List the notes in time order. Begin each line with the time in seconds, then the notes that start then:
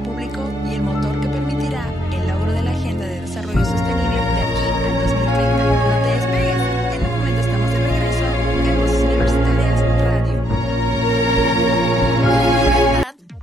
Already playing: C#2
0.06 D4 A4 F#5, reverse cymbal
0.95 E6
1.80 F1 F2 D#4 F5
3.52 A#1 A#2 C#3 C#4 A#4 C#5 F5 A#5, taiko, sub drop
3.56 F6
4.40 D#5, taiko
4.84 C#5
5.06 taiko
5.28 G#4 F5 G#5
5.71 D#5, taiko
6.14 F#4 C#5 F#5
6.36 taiko
6.59 B4
7.00 A#1 A#2 F3 C#4 F4 G#4 C#5 F5, taiko
7.89 D#5, taiko
8.34 C#5
8.54 taiko
8.76 G#4
9.19 A#4 G#6, taiko
9.62 D#5
9.85 taiko
10.49 A#1 A#2 C#3 C#4 F4 A#4 C#5 A#5 C#6 F6, taiko
10.94 taiko mid
11.36 taiko
11.58 taiko mid
12.02 taiko
12.23 G#4 C#5 F5 G#5 F6, taiko mid
12.67 C#5, taiko